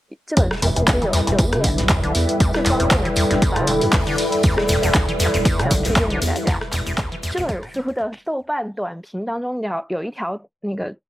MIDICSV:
0, 0, Header, 1, 6, 480
1, 0, Start_track
1, 0, Key_signature, 1, "minor"
1, 0, Tempo, 508475
1, 348, Time_signature, 4, 2, 24, 8
1, 9532, End_track
2, 0, Start_track
2, 0, Title_t, "Ambient pad"
2, 0, Program_c, 0, 92
2, 347, Note_on_c, 0, 64, 85
2, 583, Note_on_c, 0, 69, 88
2, 742, Note_on_c, 0, 74, 91
2, 1193, Note_on_c, 0, 79, 82
2, 8028, Note_off_c, 0, 64, 0
2, 8028, Note_off_c, 0, 69, 0
2, 8028, Note_off_c, 0, 74, 0
2, 8028, Note_off_c, 0, 79, 0
2, 9532, End_track
3, 0, Start_track
3, 0, Title_t, "String machine"
3, 0, Program_c, 1, 50
3, 348, Note_on_c, 1, 55, 79
3, 348, Note_on_c, 1, 64, 70
3, 348, Note_on_c, 1, 71, 87
3, 7990, Note_off_c, 1, 64, 0
3, 7990, Note_off_c, 1, 71, 0
3, 7991, Note_off_c, 1, 55, 0
3, 9532, End_track
4, 0, Start_track
4, 0, Title_t, "Acid bass"
4, 0, Program_c, 2, 38
4, 347, Note_on_c, 2, 40, 100
4, 458, Note_off_c, 2, 40, 0
4, 588, Note_on_c, 2, 40, 96
4, 662, Note_off_c, 2, 40, 0
4, 721, Note_on_c, 2, 40, 76
4, 780, Note_off_c, 2, 40, 0
4, 828, Note_on_c, 2, 38, 95
4, 938, Note_off_c, 2, 38, 0
4, 961, Note_on_c, 2, 52, 73
4, 996, Note_off_c, 2, 52, 0
4, 1067, Note_on_c, 2, 40, 96
4, 1141, Note_off_c, 2, 40, 0
4, 1200, Note_on_c, 2, 40, 73
4, 1236, Note_off_c, 2, 40, 0
4, 1306, Note_on_c, 2, 40, 78
4, 1439, Note_on_c, 2, 50, 99
4, 1453, Note_off_c, 2, 40, 0
4, 1680, Note_on_c, 2, 40, 73
4, 1694, Note_off_c, 2, 50, 0
4, 1740, Note_off_c, 2, 40, 0
4, 1787, Note_on_c, 2, 40, 98
4, 1897, Note_off_c, 2, 40, 0
4, 1920, Note_on_c, 2, 50, 75
4, 2009, Note_off_c, 2, 50, 0
4, 2269, Note_on_c, 2, 40, 99
4, 2378, Note_off_c, 2, 40, 0
4, 2507, Note_on_c, 2, 40, 98
4, 2581, Note_off_c, 2, 40, 0
4, 2641, Note_on_c, 2, 40, 75
4, 2700, Note_off_c, 2, 40, 0
4, 2747, Note_on_c, 2, 38, 99
4, 2857, Note_off_c, 2, 38, 0
4, 2881, Note_on_c, 2, 52, 74
4, 2916, Note_off_c, 2, 52, 0
4, 2987, Note_on_c, 2, 40, 98
4, 3061, Note_off_c, 2, 40, 0
4, 3120, Note_on_c, 2, 40, 73
4, 3156, Note_off_c, 2, 40, 0
4, 3227, Note_on_c, 2, 40, 81
4, 3360, Note_on_c, 2, 50, 100
4, 3374, Note_off_c, 2, 40, 0
4, 3599, Note_on_c, 2, 40, 76
4, 3614, Note_off_c, 2, 50, 0
4, 3659, Note_off_c, 2, 40, 0
4, 3707, Note_on_c, 2, 40, 101
4, 3817, Note_off_c, 2, 40, 0
4, 3841, Note_on_c, 2, 50, 74
4, 3930, Note_off_c, 2, 50, 0
4, 4188, Note_on_c, 2, 40, 100
4, 4298, Note_off_c, 2, 40, 0
4, 4427, Note_on_c, 2, 40, 100
4, 4501, Note_off_c, 2, 40, 0
4, 4560, Note_on_c, 2, 40, 75
4, 4620, Note_off_c, 2, 40, 0
4, 4667, Note_on_c, 2, 38, 97
4, 4777, Note_off_c, 2, 38, 0
4, 4799, Note_on_c, 2, 52, 73
4, 4836, Note_off_c, 2, 52, 0
4, 4906, Note_on_c, 2, 40, 99
4, 4980, Note_off_c, 2, 40, 0
4, 5039, Note_on_c, 2, 40, 75
4, 5076, Note_off_c, 2, 40, 0
4, 5146, Note_on_c, 2, 40, 81
4, 5279, Note_on_c, 2, 50, 102
4, 5294, Note_off_c, 2, 40, 0
4, 5520, Note_on_c, 2, 40, 75
4, 5534, Note_off_c, 2, 50, 0
4, 5580, Note_off_c, 2, 40, 0
4, 5627, Note_on_c, 2, 40, 100
4, 5738, Note_off_c, 2, 40, 0
4, 5760, Note_on_c, 2, 50, 75
4, 5849, Note_off_c, 2, 50, 0
4, 6107, Note_on_c, 2, 40, 104
4, 6218, Note_off_c, 2, 40, 0
4, 6347, Note_on_c, 2, 40, 98
4, 6421, Note_off_c, 2, 40, 0
4, 6480, Note_on_c, 2, 40, 78
4, 6540, Note_off_c, 2, 40, 0
4, 6586, Note_on_c, 2, 38, 101
4, 6697, Note_off_c, 2, 38, 0
4, 6721, Note_on_c, 2, 52, 74
4, 6757, Note_off_c, 2, 52, 0
4, 6828, Note_on_c, 2, 40, 102
4, 6901, Note_off_c, 2, 40, 0
4, 6961, Note_on_c, 2, 40, 73
4, 6997, Note_off_c, 2, 40, 0
4, 7067, Note_on_c, 2, 40, 82
4, 7200, Note_on_c, 2, 50, 101
4, 7215, Note_off_c, 2, 40, 0
4, 7260, Note_off_c, 2, 50, 0
4, 7309, Note_on_c, 2, 55, 102
4, 7382, Note_off_c, 2, 55, 0
4, 7441, Note_on_c, 2, 40, 76
4, 7500, Note_off_c, 2, 40, 0
4, 7680, Note_on_c, 2, 47, 75
4, 7716, Note_off_c, 2, 47, 0
4, 7787, Note_on_c, 2, 55, 77
4, 7897, Note_off_c, 2, 55, 0
4, 7920, Note_on_c, 2, 40, 103
4, 8009, Note_off_c, 2, 40, 0
4, 9532, End_track
5, 0, Start_track
5, 0, Title_t, "Sub bass"
5, 0, Program_c, 3, 38
5, 588, Note_on_c, 3, 28, 95
5, 687, Note_off_c, 3, 28, 0
5, 720, Note_on_c, 3, 28, 96
5, 800, Note_off_c, 3, 28, 0
5, 1200, Note_on_c, 3, 28, 91
5, 1280, Note_off_c, 3, 28, 0
5, 1549, Note_on_c, 3, 35, 89
5, 1984, Note_off_c, 3, 35, 0
5, 2028, Note_on_c, 3, 40, 97
5, 2127, Note_off_c, 3, 40, 0
5, 2508, Note_on_c, 3, 28, 96
5, 2607, Note_off_c, 3, 28, 0
5, 2641, Note_on_c, 3, 28, 97
5, 2720, Note_off_c, 3, 28, 0
5, 3121, Note_on_c, 3, 28, 93
5, 3200, Note_off_c, 3, 28, 0
5, 3468, Note_on_c, 3, 28, 93
5, 3567, Note_off_c, 3, 28, 0
5, 4429, Note_on_c, 3, 28, 100
5, 4527, Note_off_c, 3, 28, 0
5, 4561, Note_on_c, 3, 28, 98
5, 4641, Note_off_c, 3, 28, 0
5, 5041, Note_on_c, 3, 28, 95
5, 5120, Note_off_c, 3, 28, 0
5, 5389, Note_on_c, 3, 35, 93
5, 5824, Note_off_c, 3, 35, 0
5, 5869, Note_on_c, 3, 40, 97
5, 5967, Note_off_c, 3, 40, 0
5, 6348, Note_on_c, 3, 28, 100
5, 6447, Note_off_c, 3, 28, 0
5, 6481, Note_on_c, 3, 28, 97
5, 6561, Note_off_c, 3, 28, 0
5, 6961, Note_on_c, 3, 28, 93
5, 7041, Note_off_c, 3, 28, 0
5, 7308, Note_on_c, 3, 28, 94
5, 7407, Note_off_c, 3, 28, 0
5, 9532, End_track
6, 0, Start_track
6, 0, Title_t, "Drums"
6, 347, Note_on_c, 9, 42, 77
6, 349, Note_on_c, 9, 36, 110
6, 352, Note_on_c, 9, 54, 81
6, 442, Note_off_c, 9, 42, 0
6, 443, Note_off_c, 9, 36, 0
6, 447, Note_off_c, 9, 54, 0
6, 481, Note_on_c, 9, 37, 78
6, 487, Note_on_c, 9, 38, 48
6, 575, Note_off_c, 9, 37, 0
6, 582, Note_off_c, 9, 38, 0
6, 589, Note_on_c, 9, 46, 95
6, 590, Note_on_c, 9, 54, 59
6, 683, Note_off_c, 9, 46, 0
6, 685, Note_off_c, 9, 54, 0
6, 722, Note_on_c, 9, 42, 52
6, 816, Note_off_c, 9, 42, 0
6, 823, Note_on_c, 9, 38, 113
6, 828, Note_on_c, 9, 39, 111
6, 829, Note_on_c, 9, 36, 109
6, 829, Note_on_c, 9, 42, 75
6, 831, Note_on_c, 9, 54, 86
6, 917, Note_off_c, 9, 38, 0
6, 923, Note_off_c, 9, 36, 0
6, 923, Note_off_c, 9, 39, 0
6, 923, Note_off_c, 9, 42, 0
6, 925, Note_off_c, 9, 54, 0
6, 961, Note_on_c, 9, 42, 35
6, 1056, Note_off_c, 9, 42, 0
6, 1069, Note_on_c, 9, 46, 99
6, 1077, Note_on_c, 9, 38, 52
6, 1077, Note_on_c, 9, 54, 67
6, 1163, Note_off_c, 9, 46, 0
6, 1171, Note_off_c, 9, 38, 0
6, 1171, Note_off_c, 9, 54, 0
6, 1193, Note_on_c, 9, 38, 40
6, 1202, Note_on_c, 9, 42, 52
6, 1287, Note_off_c, 9, 38, 0
6, 1296, Note_off_c, 9, 42, 0
6, 1308, Note_on_c, 9, 42, 76
6, 1309, Note_on_c, 9, 36, 111
6, 1312, Note_on_c, 9, 54, 88
6, 1402, Note_off_c, 9, 42, 0
6, 1403, Note_off_c, 9, 36, 0
6, 1407, Note_off_c, 9, 54, 0
6, 1441, Note_on_c, 9, 37, 72
6, 1441, Note_on_c, 9, 42, 36
6, 1536, Note_off_c, 9, 37, 0
6, 1536, Note_off_c, 9, 42, 0
6, 1545, Note_on_c, 9, 54, 63
6, 1548, Note_on_c, 9, 46, 101
6, 1549, Note_on_c, 9, 36, 56
6, 1640, Note_off_c, 9, 54, 0
6, 1642, Note_off_c, 9, 46, 0
6, 1643, Note_off_c, 9, 36, 0
6, 1679, Note_on_c, 9, 38, 52
6, 1682, Note_on_c, 9, 42, 53
6, 1773, Note_off_c, 9, 38, 0
6, 1777, Note_off_c, 9, 42, 0
6, 1785, Note_on_c, 9, 38, 117
6, 1788, Note_on_c, 9, 39, 117
6, 1788, Note_on_c, 9, 42, 76
6, 1789, Note_on_c, 9, 36, 114
6, 1789, Note_on_c, 9, 54, 83
6, 1879, Note_off_c, 9, 38, 0
6, 1882, Note_off_c, 9, 39, 0
6, 1883, Note_off_c, 9, 36, 0
6, 1883, Note_off_c, 9, 42, 0
6, 1883, Note_off_c, 9, 54, 0
6, 1922, Note_on_c, 9, 42, 35
6, 2016, Note_off_c, 9, 42, 0
6, 2027, Note_on_c, 9, 46, 97
6, 2031, Note_on_c, 9, 38, 48
6, 2035, Note_on_c, 9, 54, 67
6, 2122, Note_off_c, 9, 46, 0
6, 2126, Note_off_c, 9, 38, 0
6, 2130, Note_off_c, 9, 54, 0
6, 2161, Note_on_c, 9, 42, 53
6, 2255, Note_off_c, 9, 42, 0
6, 2267, Note_on_c, 9, 54, 91
6, 2268, Note_on_c, 9, 42, 77
6, 2269, Note_on_c, 9, 36, 114
6, 2362, Note_off_c, 9, 54, 0
6, 2363, Note_off_c, 9, 36, 0
6, 2363, Note_off_c, 9, 42, 0
6, 2401, Note_on_c, 9, 38, 40
6, 2402, Note_on_c, 9, 37, 73
6, 2496, Note_off_c, 9, 37, 0
6, 2496, Note_off_c, 9, 38, 0
6, 2509, Note_on_c, 9, 39, 36
6, 2509, Note_on_c, 9, 54, 67
6, 2510, Note_on_c, 9, 46, 99
6, 2603, Note_off_c, 9, 39, 0
6, 2603, Note_off_c, 9, 54, 0
6, 2604, Note_off_c, 9, 46, 0
6, 2643, Note_on_c, 9, 42, 51
6, 2737, Note_off_c, 9, 42, 0
6, 2743, Note_on_c, 9, 38, 101
6, 2744, Note_on_c, 9, 54, 83
6, 2748, Note_on_c, 9, 39, 118
6, 2749, Note_on_c, 9, 36, 118
6, 2749, Note_on_c, 9, 42, 75
6, 2838, Note_off_c, 9, 38, 0
6, 2839, Note_off_c, 9, 54, 0
6, 2842, Note_off_c, 9, 39, 0
6, 2843, Note_off_c, 9, 36, 0
6, 2843, Note_off_c, 9, 42, 0
6, 2882, Note_on_c, 9, 42, 35
6, 2977, Note_off_c, 9, 42, 0
6, 2981, Note_on_c, 9, 54, 71
6, 2988, Note_on_c, 9, 46, 103
6, 3076, Note_off_c, 9, 54, 0
6, 3083, Note_off_c, 9, 46, 0
6, 3121, Note_on_c, 9, 38, 49
6, 3122, Note_on_c, 9, 42, 51
6, 3216, Note_off_c, 9, 38, 0
6, 3216, Note_off_c, 9, 42, 0
6, 3229, Note_on_c, 9, 36, 116
6, 3229, Note_on_c, 9, 42, 75
6, 3231, Note_on_c, 9, 54, 78
6, 3323, Note_off_c, 9, 36, 0
6, 3324, Note_off_c, 9, 42, 0
6, 3326, Note_off_c, 9, 54, 0
6, 3361, Note_on_c, 9, 37, 72
6, 3361, Note_on_c, 9, 42, 35
6, 3456, Note_off_c, 9, 37, 0
6, 3456, Note_off_c, 9, 42, 0
6, 3465, Note_on_c, 9, 54, 65
6, 3468, Note_on_c, 9, 46, 107
6, 3560, Note_off_c, 9, 54, 0
6, 3563, Note_off_c, 9, 46, 0
6, 3601, Note_on_c, 9, 46, 63
6, 3695, Note_off_c, 9, 46, 0
6, 3707, Note_on_c, 9, 39, 115
6, 3707, Note_on_c, 9, 46, 78
6, 3708, Note_on_c, 9, 42, 78
6, 3709, Note_on_c, 9, 36, 119
6, 3711, Note_on_c, 9, 38, 112
6, 3801, Note_off_c, 9, 46, 0
6, 3802, Note_off_c, 9, 39, 0
6, 3803, Note_off_c, 9, 36, 0
6, 3803, Note_off_c, 9, 42, 0
6, 3805, Note_off_c, 9, 38, 0
6, 3841, Note_on_c, 9, 42, 35
6, 3936, Note_off_c, 9, 42, 0
6, 3946, Note_on_c, 9, 38, 50
6, 3948, Note_on_c, 9, 46, 104
6, 3951, Note_on_c, 9, 54, 71
6, 4040, Note_off_c, 9, 38, 0
6, 4043, Note_off_c, 9, 46, 0
6, 4045, Note_off_c, 9, 54, 0
6, 4081, Note_on_c, 9, 42, 51
6, 4176, Note_off_c, 9, 42, 0
6, 4184, Note_on_c, 9, 54, 93
6, 4188, Note_on_c, 9, 42, 73
6, 4189, Note_on_c, 9, 36, 121
6, 4190, Note_on_c, 9, 82, 36
6, 4278, Note_off_c, 9, 54, 0
6, 4283, Note_off_c, 9, 36, 0
6, 4283, Note_off_c, 9, 42, 0
6, 4285, Note_off_c, 9, 82, 0
6, 4321, Note_on_c, 9, 37, 76
6, 4325, Note_on_c, 9, 38, 54
6, 4416, Note_off_c, 9, 37, 0
6, 4419, Note_off_c, 9, 38, 0
6, 4423, Note_on_c, 9, 82, 94
6, 4425, Note_on_c, 9, 54, 59
6, 4428, Note_on_c, 9, 46, 102
6, 4518, Note_off_c, 9, 82, 0
6, 4519, Note_off_c, 9, 54, 0
6, 4523, Note_off_c, 9, 46, 0
6, 4562, Note_on_c, 9, 42, 48
6, 4562, Note_on_c, 9, 82, 57
6, 4656, Note_off_c, 9, 42, 0
6, 4656, Note_off_c, 9, 82, 0
6, 4668, Note_on_c, 9, 38, 117
6, 4668, Note_on_c, 9, 39, 117
6, 4669, Note_on_c, 9, 36, 117
6, 4669, Note_on_c, 9, 42, 72
6, 4674, Note_on_c, 9, 54, 84
6, 4763, Note_off_c, 9, 36, 0
6, 4763, Note_off_c, 9, 38, 0
6, 4763, Note_off_c, 9, 39, 0
6, 4764, Note_off_c, 9, 42, 0
6, 4769, Note_off_c, 9, 54, 0
6, 4802, Note_on_c, 9, 42, 34
6, 4896, Note_off_c, 9, 42, 0
6, 4908, Note_on_c, 9, 46, 106
6, 4908, Note_on_c, 9, 54, 70
6, 4908, Note_on_c, 9, 82, 90
6, 4912, Note_on_c, 9, 38, 57
6, 5002, Note_off_c, 9, 82, 0
6, 5003, Note_off_c, 9, 46, 0
6, 5003, Note_off_c, 9, 54, 0
6, 5007, Note_off_c, 9, 38, 0
6, 5040, Note_on_c, 9, 42, 50
6, 5043, Note_on_c, 9, 38, 43
6, 5047, Note_on_c, 9, 82, 52
6, 5135, Note_off_c, 9, 42, 0
6, 5137, Note_off_c, 9, 38, 0
6, 5141, Note_off_c, 9, 82, 0
6, 5146, Note_on_c, 9, 82, 36
6, 5148, Note_on_c, 9, 42, 72
6, 5149, Note_on_c, 9, 36, 123
6, 5156, Note_on_c, 9, 54, 89
6, 5241, Note_off_c, 9, 82, 0
6, 5242, Note_off_c, 9, 42, 0
6, 5243, Note_off_c, 9, 36, 0
6, 5251, Note_off_c, 9, 54, 0
6, 5281, Note_on_c, 9, 37, 72
6, 5281, Note_on_c, 9, 42, 34
6, 5375, Note_off_c, 9, 37, 0
6, 5375, Note_off_c, 9, 42, 0
6, 5386, Note_on_c, 9, 54, 68
6, 5388, Note_on_c, 9, 46, 109
6, 5389, Note_on_c, 9, 36, 61
6, 5392, Note_on_c, 9, 82, 83
6, 5480, Note_off_c, 9, 54, 0
6, 5483, Note_off_c, 9, 36, 0
6, 5483, Note_off_c, 9, 46, 0
6, 5487, Note_off_c, 9, 82, 0
6, 5516, Note_on_c, 9, 38, 54
6, 5522, Note_on_c, 9, 42, 50
6, 5525, Note_on_c, 9, 82, 52
6, 5611, Note_off_c, 9, 38, 0
6, 5616, Note_off_c, 9, 42, 0
6, 5619, Note_off_c, 9, 82, 0
6, 5621, Note_on_c, 9, 38, 117
6, 5628, Note_on_c, 9, 39, 119
6, 5629, Note_on_c, 9, 36, 123
6, 5629, Note_on_c, 9, 42, 74
6, 5629, Note_on_c, 9, 82, 42
6, 5632, Note_on_c, 9, 54, 84
6, 5715, Note_off_c, 9, 38, 0
6, 5723, Note_off_c, 9, 36, 0
6, 5723, Note_off_c, 9, 39, 0
6, 5723, Note_off_c, 9, 42, 0
6, 5723, Note_off_c, 9, 82, 0
6, 5727, Note_off_c, 9, 54, 0
6, 5762, Note_on_c, 9, 42, 35
6, 5856, Note_off_c, 9, 42, 0
6, 5869, Note_on_c, 9, 46, 106
6, 5870, Note_on_c, 9, 54, 70
6, 5872, Note_on_c, 9, 38, 50
6, 5875, Note_on_c, 9, 82, 85
6, 5963, Note_off_c, 9, 46, 0
6, 5964, Note_off_c, 9, 54, 0
6, 5966, Note_off_c, 9, 38, 0
6, 5970, Note_off_c, 9, 82, 0
6, 6000, Note_on_c, 9, 82, 50
6, 6002, Note_on_c, 9, 42, 50
6, 6095, Note_off_c, 9, 82, 0
6, 6096, Note_off_c, 9, 42, 0
6, 6108, Note_on_c, 9, 54, 81
6, 6109, Note_on_c, 9, 36, 118
6, 6109, Note_on_c, 9, 42, 74
6, 6114, Note_on_c, 9, 82, 41
6, 6203, Note_off_c, 9, 36, 0
6, 6203, Note_off_c, 9, 42, 0
6, 6203, Note_off_c, 9, 54, 0
6, 6209, Note_off_c, 9, 82, 0
6, 6239, Note_on_c, 9, 38, 41
6, 6242, Note_on_c, 9, 37, 75
6, 6333, Note_off_c, 9, 38, 0
6, 6337, Note_off_c, 9, 37, 0
6, 6348, Note_on_c, 9, 54, 72
6, 6349, Note_on_c, 9, 39, 34
6, 6349, Note_on_c, 9, 82, 95
6, 6350, Note_on_c, 9, 46, 102
6, 6442, Note_off_c, 9, 54, 0
6, 6443, Note_off_c, 9, 39, 0
6, 6444, Note_off_c, 9, 46, 0
6, 6444, Note_off_c, 9, 82, 0
6, 6479, Note_on_c, 9, 82, 53
6, 6482, Note_on_c, 9, 42, 49
6, 6574, Note_off_c, 9, 82, 0
6, 6577, Note_off_c, 9, 42, 0
6, 6588, Note_on_c, 9, 39, 113
6, 6589, Note_on_c, 9, 36, 123
6, 6589, Note_on_c, 9, 42, 72
6, 6589, Note_on_c, 9, 54, 82
6, 6592, Note_on_c, 9, 82, 38
6, 6596, Note_on_c, 9, 38, 114
6, 6683, Note_off_c, 9, 36, 0
6, 6683, Note_off_c, 9, 39, 0
6, 6684, Note_off_c, 9, 42, 0
6, 6684, Note_off_c, 9, 54, 0
6, 6687, Note_off_c, 9, 82, 0
6, 6690, Note_off_c, 9, 38, 0
6, 6721, Note_on_c, 9, 42, 33
6, 6816, Note_off_c, 9, 42, 0
6, 6826, Note_on_c, 9, 54, 72
6, 6829, Note_on_c, 9, 46, 106
6, 6829, Note_on_c, 9, 82, 90
6, 6921, Note_off_c, 9, 54, 0
6, 6923, Note_off_c, 9, 46, 0
6, 6923, Note_off_c, 9, 82, 0
6, 6960, Note_on_c, 9, 82, 50
6, 6962, Note_on_c, 9, 42, 49
6, 6963, Note_on_c, 9, 38, 52
6, 7055, Note_off_c, 9, 82, 0
6, 7057, Note_off_c, 9, 38, 0
6, 7057, Note_off_c, 9, 42, 0
6, 7069, Note_on_c, 9, 36, 122
6, 7069, Note_on_c, 9, 82, 36
6, 7070, Note_on_c, 9, 42, 73
6, 7071, Note_on_c, 9, 54, 85
6, 7163, Note_off_c, 9, 82, 0
6, 7164, Note_off_c, 9, 36, 0
6, 7165, Note_off_c, 9, 42, 0
6, 7166, Note_off_c, 9, 54, 0
6, 7202, Note_on_c, 9, 37, 75
6, 7202, Note_on_c, 9, 42, 34
6, 7297, Note_off_c, 9, 37, 0
6, 7297, Note_off_c, 9, 42, 0
6, 7305, Note_on_c, 9, 82, 88
6, 7307, Note_on_c, 9, 54, 64
6, 7309, Note_on_c, 9, 46, 110
6, 7400, Note_off_c, 9, 82, 0
6, 7402, Note_off_c, 9, 54, 0
6, 7403, Note_off_c, 9, 46, 0
6, 7442, Note_on_c, 9, 46, 61
6, 7445, Note_on_c, 9, 82, 53
6, 7537, Note_off_c, 9, 46, 0
6, 7540, Note_off_c, 9, 82, 0
6, 7544, Note_on_c, 9, 38, 110
6, 7544, Note_on_c, 9, 46, 81
6, 7549, Note_on_c, 9, 36, 122
6, 7549, Note_on_c, 9, 39, 116
6, 7549, Note_on_c, 9, 42, 74
6, 7639, Note_off_c, 9, 38, 0
6, 7639, Note_off_c, 9, 46, 0
6, 7643, Note_off_c, 9, 39, 0
6, 7644, Note_off_c, 9, 36, 0
6, 7644, Note_off_c, 9, 42, 0
6, 7683, Note_on_c, 9, 42, 35
6, 7778, Note_off_c, 9, 42, 0
6, 7785, Note_on_c, 9, 38, 55
6, 7789, Note_on_c, 9, 46, 105
6, 7789, Note_on_c, 9, 54, 65
6, 7795, Note_on_c, 9, 82, 82
6, 7879, Note_off_c, 9, 38, 0
6, 7883, Note_off_c, 9, 54, 0
6, 7884, Note_off_c, 9, 46, 0
6, 7889, Note_off_c, 9, 82, 0
6, 7920, Note_on_c, 9, 82, 48
6, 7923, Note_on_c, 9, 42, 50
6, 8015, Note_off_c, 9, 82, 0
6, 8017, Note_off_c, 9, 42, 0
6, 9532, End_track
0, 0, End_of_file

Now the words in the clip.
这本书其实有有一点这方面的启发，所以想想想推荐给大家。这本书的豆瓣短评当中，有有一条那个